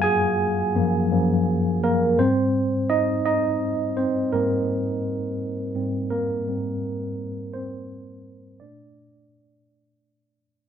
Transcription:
<<
  \new Staff \with { instrumentName = "Tine electric piano" } { \time 6/8 \key aes \major \tempo 4. = 56 <aes' aes''>2 r8 <bes bes'>8 | c''4 <ees' ees''>8 <ees' ees''>4 <c' c''>8 | <bes bes'>2~ <bes bes'>8 <bes bes'>8~ | <bes bes'>4. <c' c''>4. |
d''2~ d''8 r8 | }
  \new Staff \with { instrumentName = "Tine electric piano" } { \clef bass \time 6/8 \key aes \major r4 <ges, f bes>8 <ges, f bes>4. | <aes, g c'>8 r2 r8 | <aes, g c'>2 <aes, g c'>8 r8 | <aes, g c'>2. |
<bes, a d'>2. | }
>>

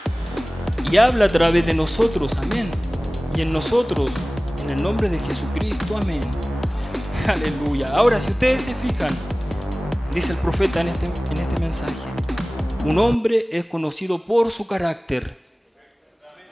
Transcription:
<<
  \new Staff \with { instrumentName = "Detuned saw bass" } { \clef bass \time 4/4 \key des \lydian \tempo 4 = 146 f,,1~ | f,,1 | des,1~ | des,1 |
g,,1~ | g,,1 | c,1~ | c,1 | }
  \new DrumStaff \with { instrumentName = "Drums" } \drummode { \time 4/4 <cymc hh bd>8 hh16 <hh sn>16 hh8 <hh bd>32 hh32 sn16 <hh sn>8 <hh bd>16 hh16 hh16 hh16 hho8 | <hh bd>8 hh16 <hh sn>16 hh8 <hh bd>32 hh32 sn16 <hh sn>8 <hh bd>16 hh16 <hh bd>16 hh16 hho8 | <hh bd>8 hh16 <hh sn>16 hh8 <hh bd>32 hh32 sn16 <hh sn>8 <hh bd>16 hh16 hh16 hh16 hho8 | <hh bd>8 hh16 <hh sn>16 hh8 <hh bd>32 hh32 sn16 <hh sn>8 <hh bd>16 hh16 <hh bd>16 hh16 hho8 |
<hh bd>8 hh16 <hh sn>16 hh8 <hh bd>32 hh32 sn16 <hh sn>8 <hh bd>16 hh16 hh16 hh16 hho8 | <hh bd>8 hh16 <hh sn>16 hh8 <hh bd>32 hh32 sn16 <hh sn>8 <hh bd>16 hh16 <hh bd>16 hh16 hho8 | <hh bd>8 hh16 <hh sn>16 hh8 <hh bd>32 hh32 sn16 <hh sn>8 <hh bd>16 hh16 hh16 hh16 hho8 | <hh bd>8 hh16 <hh sn>16 hh8 <hh bd>32 hh32 sn16 <hh sn>8 <hh bd>16 hh16 <hh tommh>16 <hh tommh>16 hho16 toml16 | }
>>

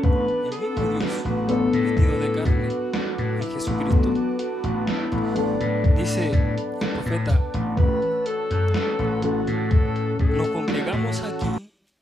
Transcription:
<<
  \new Staff \with { instrumentName = "Analog synth pad" } { \time 4/4 \key b \dorian \tempo 4 = 62 << { <b' d'''>1~ | <b' d'''>1 | <cis'' e'''>1 | } \\ { <fis'' a''>1~ | <fis'' a''>1~ | <fis'' a''>1 | } >> }
  \new Staff \with { instrumentName = "Alto saxophone" } { \time 4/4 \key b \dorian b'8 a'8 fis'8 a'8 a'8 fis'4 e'8 | fis'8 fis'8 e'8 d'2 r8 | b'8 a'4 fis'8 a'8 a'8 fis'8 fis'8 | }
  \new Staff \with { instrumentName = "FM electric piano" } { \time 4/4 \key b \dorian <fis b d' a'>4. <fis b d' b'>2~ <fis b d' b'>8 | <fis b d' a'>4. <fis b d' a'>2~ <fis b d' a'>8 | <e a cis' fis'>4. <e a cis' a'>2~ <e a cis' a'>8 | }
  \new Staff \with { instrumentName = "Slap bass" } { \clef bass \time 4/4 \key b \dorian a,,16 r8 a,,16 r16 a,,8 a,8. a,16 r8 a,16 r16 a,,16 | a,,16 r8 a,,16 r16 a,,8 a,8. a,16 r8 a,16 r16 a,,16 | a,,16 r8 fis,16 r16 a,,8 a,8. a,16 r8 a,16 r16 a,,16 | }
  \new DrumStaff \with { instrumentName = "Drums" } \drummode { \time 4/4 <hh bd>16 hh16 hh16 hh16 <hh sn>16 hh16 hh16 hh16 <hh bd>16 hh16 <hh bd>16 hh16 <hh sn>16 hh16 hh16 hh16 | <hh bd>16 hh16 hh16 hh16 <hh sn>16 hh16 hh16 hh16 <hh bd>16 hh16 <hh bd>16 hh16 <hh sn>16 hh16 <hh bd>16 hh16 | <hh bd>16 hh16 hh16 hh16 <hh sn>16 hh16 hh16 hh16 <hh bd>16 hh16 <hh bd>16 hh16 <hh sn>16 hh16 hh16 hh16 | }
>>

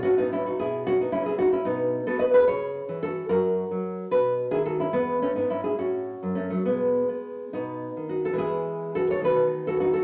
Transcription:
\new Staff \with { instrumentName = "Nylon-string guitar" } { \time 6/8 \key e \major \tempo 4. = 73 << { <cis' fis'>16 <b dis'>16 <cis' e'>16 <dis' fis'>16 <e' gis'>8 <cis' fis'>16 <b dis'>16 <cis' e'>16 <e' gis'>16 <dis' fis'>16 <cis' e'>16 | <b dis'>8. <fis' a'>16 <b' dis''>16 <gis' b'>16 <gis' cis''>4 <fis' a'>8 | <fis' ais'>4. <fis' b'>8. <e' gis'>16 <fis' a'>16 <cis' e'>16 | <gis b>8 <a cis'>16 <b dis'>16 <cis' e'>16 <e' gis'>16 <cis' fis'>4 <a cis'>16 <fis a>16 |
<gis b>4. <b dis'>4 <dis' fis'>16 <fis' a'>16 | <e' gis'>4 <fis' a'>16 <a' cis''>16 <fis' b'>8. <fis' a'>16 <dis' fis'>16 <fis' a'>16 | } \\ { a,4 b,4 cis4 | b,8. b8. cis8. e8. | fis,8. fis8. b,8. dis8. | e,8. gis,8. a,8. fis,8. |
b,8. b8. b,8. dis8. | <e gis b>4. <dis a b>4. | } >> }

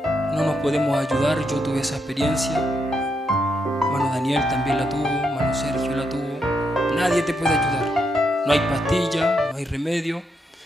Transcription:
\new Staff \with { instrumentName = "Grand piano" } { \time 3/4 \key c \major \tempo 4 = 171 << { e''4 d''4 e''8 d''8 | c''2~ c''8 r8 | e''4 f''4 g''4 | c'''4. b''8 a''4 |
g''4 f''4 g''8 f''8 | e''2~ e''8 r8 | \key g \dorian bes'4 c''4 d''4 | g''4. f''8 e''4 |
d''4 cis''4 e''8 d''8 | } \\ { gis,,4 <d' b'>2 | a,,4 <c' a'>2 | c,4 <c' g'>2 | g,4 <c' g'>2 |
b,,4 <d' g'>2 | c,4 <c' g'>2 | bes,,4 <d' g'>2 | bes,,4 <d' g'>2 |
a,,4 <e' a'>2 | } >> }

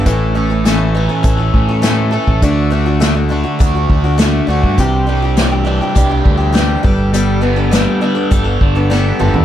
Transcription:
<<
  \new Staff \with { instrumentName = "Steel-string acoustic guitar" } { \time 4/4 \key d \major \tempo 4 = 102 <a, e a cis' a'>8 <e a cis' a'>16 <a cis' a'>16 <a, e a cis' a'>8 <e a cis' a'>16 <a cis' a'>16 <e a cis' a'>16 <a cis' a'>8 <a cis' a'>16 <a, e a cis' a'>8 <e a cis' a'>8 | <d a d' fis'>8 <d a d' fis'>16 <a d' fis'>16 <d a d' fis'>16 <a d' fis'>16 <d a d' fis'>16 <a d' fis'>16 <d a d' fis'>16 <a d' fis'>8 <a d' fis'>16 <d a d' fis'>8 <d a d' fis'>8 | <c e g d' g'>8 <e g d' g'>16 <g d' g'>16 <c e g d' g'>16 <g d' g'>16 <e g d' g'>16 <g d' g'>16 <e g d' g'>16 <g d' g'>8 <g d' g'>16 <c e g d' g'>8 <g b d' a'>8 | <g b d' a'>8 <g b d' a'>16 <b d' a'>16 <g b d' a'>8 <g b d' a'>16 <b d' a'>16 <g b d' a'>16 <b d' a'>8 <b d' a'>16 <g b d' a'>8 <g b d' a'>8 | }
  \new Staff \with { instrumentName = "Overdriven electric guitar" } { \time 4/4 \key d \major a,8 a8 e8 cis'8 a'8 cis'8 a8 a'8 | d8 a8 d8 d'8 fis'8 d'8 a8 fis'8 | c8 g8 e8 d'8 g'8 d'8 g8 g8 | g8 b8 g8 d'8 a'8 d'8 b8 a'8 | }
  \new Staff \with { instrumentName = "Picked electric bass" } { \clef bass \time 4/4 \key d \major a,,2 a,,8 a,4~ a,16 a,,16 | d,2 d,8 d,4 d,16 g,16 | c,2 c,8 d,4 g,,8~ | g,,4. r8 g,,8 g,,4 g,,16 e,16 | }
  \new DrumStaff \with { instrumentName = "Drums" } \drummode { \time 4/4 <hh bd>4 <hh sn>4 <hh bd>8 bd8 <hh sn>8. bd16 | <hh bd>4 <hh sn>4 <hh bd>8 bd8 <hh sn>8. bd16 | <hh bd>4 <hh sn>4 <hh bd>8 bd8 <hh sn>8 bd8 | hh4 <hh sn>4 <hh bd>8 bd8 sn8 toml16 tomfh16 | }
>>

